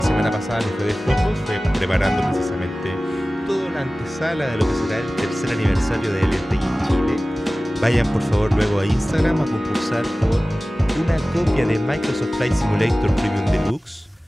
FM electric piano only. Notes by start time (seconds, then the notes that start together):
0.03 B3 D#4 F#4 A#4
2.32 C#4 F4 F#4 A#4
4.60 C#4 F4 F#4 A#4
6.89 C#4 F4 F#4 A#4
9.17 B3 D#4 F#4 A#4
11.46 B3 D#4 F#4 G#4
12.33 A#5
12.62 G#5
12.90 B3 D#4 F#4 A#4 F#5
13.19 F5
13.47 D#5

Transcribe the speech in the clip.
semana pasada no fue de flojos, fue preparando precisamente toda la antesala de lo que será el tercer aniversario de Geek Chile. Vayan por favor luego a Instagram a concursar por una copia de Microsoft Flight Simulator Premium Deluxe.